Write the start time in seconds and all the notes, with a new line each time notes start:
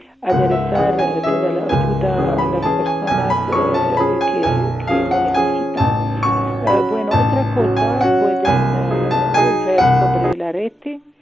0.30 C#1 C#2 F#5
0.51 E5
0.75 E3 C#4 G#4 F#5
0.99 G#5
1.23 E3 C#4 G#4 E5
1.69 C#1 C#2 G#5
2.17 E3 C#4 G#4
2.38 B5
2.62 E3 C#4 G#4 A5
2.86 G#5
3.07 B0 B1 G#5
3.30 B5
3.52 F3 C#4 G#4 C#6
3.74 A5
3.97 F3 C#4 G#4 B5
4.21 G#5
4.43 B0 B1 G#5
4.87 F3 C#4 G#4 F5
5.11 F#5
5.34 F3 C#4 G#4 G#5
5.77 A0 A1 A5
6.23 F#3 C#4 F#4 C#6
6.67 F#3 C#4 F#4 B5
7.11 A0 A1 A5
7.57 F#3 C#4 F#4
7.77 G#5
8.01 F#3 C#4 F#4 F#5
8.45 C1 C2 G#5
8.90 F#3 D#4 G#4
9.11 A5
9.34 F#3 D#4 G#4 G#5
9.78 C1 C2 F#5
10.23 F#3 D#4 G#4